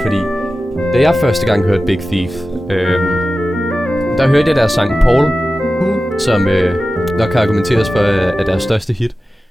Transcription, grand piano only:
0, 0, Header, 1, 2, 480
1, 0, Start_track
1, 0, Key_signature, -1, "major"
1, 0, Tempo, 696864
1, 530, Time_signature, 3, 2, 24, 8
1, 1967, Tempo, 684932
1, 4847, Tempo, 795756
1, 5890, End_track
2, 0, Start_track
2, 0, Title_t, "Grand piano"
2, 0, Program_c, 0, 0
2, 0, Control_c, 0, 64, 127
2, 0, Note_on_c, 0, 40, 53
2, 0, Note_on_c, 0, 58, 44
2, 0, Note_on_c, 0, 60, 37
2, 0, Note_on_c, 0, 67, 47
2, 33, Note_off_c, 0, 58, 0
2, 33, Note_on_c, 0, 58, 36
2, 115, Note_off_c, 0, 67, 0
2, 158, Note_on_c, 0, 67, 43
2, 233, Note_off_c, 0, 58, 0
2, 277, Note_off_c, 0, 60, 0
2, 277, Note_on_c, 0, 60, 42
2, 356, Note_off_c, 0, 67, 0
2, 402, Note_on_c, 0, 67, 45
2, 476, Note_off_c, 0, 60, 0
2, 493, Note_off_c, 0, 40, 0
2, 521, Note_on_c, 0, 41, 52
2, 527, Note_off_c, 0, 67, 0
2, 542, Control_c, 0, 64, 0
2, 646, Note_on_c, 0, 65, 40
2, 667, Control_c, 0, 64, 127
2, 772, Note_on_c, 0, 60, 33
2, 842, Note_off_c, 0, 65, 0
2, 890, Note_on_c, 0, 65, 46
2, 964, Note_off_c, 0, 60, 0
2, 1012, Note_on_c, 0, 57, 48
2, 1083, Note_off_c, 0, 65, 0
2, 1131, Note_on_c, 0, 65, 47
2, 1203, Note_off_c, 0, 57, 0
2, 1252, Note_on_c, 0, 60, 44
2, 1323, Note_off_c, 0, 65, 0
2, 1361, Note_on_c, 0, 65, 46
2, 1443, Note_off_c, 0, 60, 0
2, 1484, Note_on_c, 0, 57, 41
2, 1556, Note_off_c, 0, 65, 0
2, 1615, Note_on_c, 0, 65, 39
2, 1678, Note_off_c, 0, 57, 0
2, 1741, Note_on_c, 0, 60, 45
2, 1803, Note_off_c, 0, 65, 0
2, 1854, Note_on_c, 0, 65, 46
2, 1926, Note_off_c, 0, 60, 0
2, 1935, Note_off_c, 0, 41, 0
2, 1970, Note_off_c, 0, 65, 0
2, 1977, Control_c, 0, 64, 0
2, 1988, Note_on_c, 0, 41, 59
2, 2101, Note_on_c, 0, 65, 46
2, 2108, Control_c, 0, 64, 127
2, 2220, Note_on_c, 0, 62, 39
2, 2286, Note_off_c, 0, 65, 0
2, 2332, Note_on_c, 0, 65, 43
2, 2404, Note_off_c, 0, 62, 0
2, 2448, Note_on_c, 0, 58, 52
2, 2518, Note_off_c, 0, 65, 0
2, 2574, Note_on_c, 0, 65, 46
2, 2634, Note_off_c, 0, 58, 0
2, 2690, Note_on_c, 0, 62, 43
2, 2755, Note_off_c, 0, 65, 0
2, 2813, Note_on_c, 0, 65, 48
2, 2872, Note_off_c, 0, 62, 0
2, 2925, Note_on_c, 0, 58, 40
2, 2994, Note_off_c, 0, 65, 0
2, 3033, Note_on_c, 0, 65, 46
2, 3112, Note_off_c, 0, 58, 0
2, 3158, Note_on_c, 0, 62, 45
2, 3227, Note_off_c, 0, 65, 0
2, 3281, Note_on_c, 0, 65, 49
2, 3351, Note_off_c, 0, 62, 0
2, 3381, Note_off_c, 0, 41, 0
2, 3393, Note_on_c, 0, 40, 56
2, 3401, Note_off_c, 0, 65, 0
2, 3411, Control_c, 0, 64, 0
2, 3525, Control_c, 0, 64, 127
2, 3525, Note_on_c, 0, 67, 44
2, 3648, Note_on_c, 0, 60, 37
2, 3716, Note_off_c, 0, 67, 0
2, 3766, Note_on_c, 0, 67, 42
2, 3837, Note_off_c, 0, 60, 0
2, 3895, Note_on_c, 0, 58, 48
2, 3955, Note_off_c, 0, 67, 0
2, 4007, Note_on_c, 0, 67, 44
2, 4080, Note_off_c, 0, 58, 0
2, 4128, Note_on_c, 0, 60, 40
2, 4195, Note_off_c, 0, 67, 0
2, 4249, Note_on_c, 0, 67, 47
2, 4316, Note_off_c, 0, 60, 0
2, 4364, Note_on_c, 0, 58, 38
2, 4436, Note_off_c, 0, 67, 0
2, 4477, Note_on_c, 0, 67, 42
2, 4554, Note_off_c, 0, 58, 0
2, 4600, Note_on_c, 0, 60, 39
2, 4672, Note_off_c, 0, 67, 0
2, 4725, Note_on_c, 0, 67, 46
2, 4798, Note_off_c, 0, 60, 0
2, 4817, Note_off_c, 0, 40, 0
2, 4842, Note_on_c, 0, 41, 51
2, 4849, Note_off_c, 0, 67, 0
2, 4860, Control_c, 0, 64, 0
2, 4950, Note_on_c, 0, 65, 40
2, 4977, Control_c, 0, 64, 127
2, 5069, Note_on_c, 0, 60, 34
2, 5153, Note_off_c, 0, 65, 0
2, 5198, Note_on_c, 0, 65, 41
2, 5276, Note_off_c, 0, 60, 0
2, 5315, Note_off_c, 0, 41, 0
2, 5320, Note_on_c, 0, 34, 56
2, 5327, Note_off_c, 0, 65, 0
2, 5346, Control_c, 0, 64, 0
2, 5441, Note_on_c, 0, 67, 41
2, 5457, Control_c, 0, 64, 127
2, 5564, Note_on_c, 0, 62, 39
2, 5635, Note_off_c, 0, 67, 0
2, 5673, Note_on_c, 0, 67, 44
2, 5756, Note_off_c, 0, 62, 0
2, 5787, Note_off_c, 0, 34, 0
2, 5790, Note_on_c, 0, 36, 44
2, 5800, Note_off_c, 0, 67, 0
2, 5821, Control_c, 0, 64, 0
2, 5890, Note_off_c, 0, 36, 0
2, 5890, End_track
0, 0, End_of_file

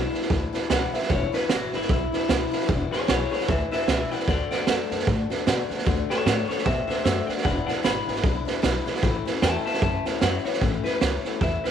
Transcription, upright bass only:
0, 0, Header, 1, 3, 480
1, 0, Start_track
1, 0, Key_signature, 3, "major"
1, 0, Tempo, 396563
1, 1330, Time_signature, 4, 2, 24, 8
1, 14167, End_track
2, 0, Start_track
2, 0, Title_t, "Upright bass"
2, 0, Program_c, 0, 32
2, 364, Note_on_c, 0, 38, 97
2, 547, Note_off_c, 0, 38, 0
2, 849, Note_on_c, 0, 37, 101
2, 1031, Note_off_c, 0, 37, 0
2, 1333, Note_on_c, 0, 28, 101
2, 1514, Note_off_c, 0, 28, 0
2, 1816, Note_on_c, 0, 32, 93
2, 1996, Note_off_c, 0, 32, 0
2, 2095, Note_on_c, 0, 32, 88
2, 2224, Note_off_c, 0, 32, 0
2, 2292, Note_on_c, 0, 35, 92
2, 2474, Note_off_c, 0, 35, 0
2, 2775, Note_on_c, 0, 37, 94
2, 2956, Note_off_c, 0, 37, 0
2, 3255, Note_on_c, 0, 28, 105
2, 3437, Note_off_c, 0, 28, 0
2, 3737, Note_on_c, 0, 35, 91
2, 3918, Note_off_c, 0, 35, 0
2, 4215, Note_on_c, 0, 38, 102
2, 4397, Note_off_c, 0, 38, 0
2, 4696, Note_on_c, 0, 37, 99
2, 4878, Note_off_c, 0, 37, 0
2, 5176, Note_on_c, 0, 38, 100
2, 5359, Note_off_c, 0, 38, 0
2, 5662, Note_on_c, 0, 42, 89
2, 5842, Note_off_c, 0, 42, 0
2, 5944, Note_on_c, 0, 42, 90
2, 6072, Note_off_c, 0, 42, 0
2, 6141, Note_on_c, 0, 45, 101
2, 6322, Note_off_c, 0, 45, 0
2, 6623, Note_on_c, 0, 47, 85
2, 6803, Note_off_c, 0, 47, 0
2, 7102, Note_on_c, 0, 38, 108
2, 7282, Note_off_c, 0, 38, 0
2, 7576, Note_on_c, 0, 45, 87
2, 7758, Note_off_c, 0, 45, 0
2, 8058, Note_on_c, 0, 47, 98
2, 8240, Note_off_c, 0, 47, 0
2, 8536, Note_on_c, 0, 42, 90
2, 8718, Note_off_c, 0, 42, 0
2, 9017, Note_on_c, 0, 28, 101
2, 9199, Note_off_c, 0, 28, 0
2, 9496, Note_on_c, 0, 32, 98
2, 9678, Note_off_c, 0, 32, 0
2, 9777, Note_on_c, 0, 32, 87
2, 9906, Note_off_c, 0, 32, 0
2, 9968, Note_on_c, 0, 35, 91
2, 10152, Note_off_c, 0, 35, 0
2, 10451, Note_on_c, 0, 35, 94
2, 10633, Note_off_c, 0, 35, 0
2, 10929, Note_on_c, 0, 33, 97
2, 11111, Note_off_c, 0, 33, 0
2, 11405, Note_on_c, 0, 40, 87
2, 11589, Note_off_c, 0, 40, 0
2, 11887, Note_on_c, 0, 42, 94
2, 12070, Note_off_c, 0, 42, 0
2, 12370, Note_on_c, 0, 42, 99
2, 12551, Note_off_c, 0, 42, 0
2, 12847, Note_on_c, 0, 33, 101
2, 13044, Note_off_c, 0, 33, 0
2, 13334, Note_on_c, 0, 37, 86
2, 13529, Note_off_c, 0, 37, 0
2, 13811, Note_on_c, 0, 40, 85
2, 14006, Note_off_c, 0, 40, 0
2, 14167, End_track
3, 0, Start_track
3, 0, Title_t, "Muted upright bass strokes"
3, 656, Note_on_c, 9, 29, 77
3, 777, Note_off_c, 9, 29, 0
3, 1129, Note_on_c, 9, 29, 78
3, 1250, Note_off_c, 9, 29, 0
3, 1609, Note_on_c, 9, 29, 81
3, 1730, Note_off_c, 9, 29, 0
3, 3538, Note_on_c, 9, 29, 77
3, 3659, Note_off_c, 9, 29, 0
3, 4497, Note_on_c, 9, 29, 67
3, 4619, Note_off_c, 9, 29, 0
3, 4978, Note_on_c, 9, 29, 77
3, 5099, Note_off_c, 9, 29, 0
3, 5458, Note_on_c, 9, 29, 75
3, 5579, Note_off_c, 9, 29, 0
3, 6424, Note_on_c, 9, 29, 72
3, 6545, Note_off_c, 9, 29, 0
3, 6901, Note_on_c, 9, 29, 75
3, 7022, Note_off_c, 9, 29, 0
3, 7383, Note_on_c, 9, 29, 77
3, 7504, Note_off_c, 9, 29, 0
3, 7858, Note_on_c, 9, 29, 74
3, 7979, Note_off_c, 9, 29, 0
3, 8338, Note_on_c, 9, 29, 71
3, 8459, Note_off_c, 9, 29, 0
3, 8817, Note_on_c, 9, 29, 68
3, 8938, Note_off_c, 9, 29, 0
3, 9293, Note_on_c, 9, 29, 77
3, 9414, Note_off_c, 9, 29, 0
3, 10251, Note_on_c, 9, 29, 76
3, 10372, Note_off_c, 9, 29, 0
3, 10732, Note_on_c, 9, 29, 72
3, 10853, Note_off_c, 9, 29, 0
3, 11205, Note_on_c, 9, 29, 68
3, 11326, Note_off_c, 9, 29, 0
3, 11685, Note_on_c, 9, 29, 72
3, 11806, Note_off_c, 9, 29, 0
3, 12172, Note_on_c, 9, 29, 76
3, 12293, Note_off_c, 9, 29, 0
3, 12653, Note_on_c, 9, 29, 74
3, 12774, Note_off_c, 9, 29, 0
3, 14097, Note_on_c, 9, 29, 64
3, 14167, Note_off_c, 9, 29, 0
3, 14167, End_track
0, 0, End_of_file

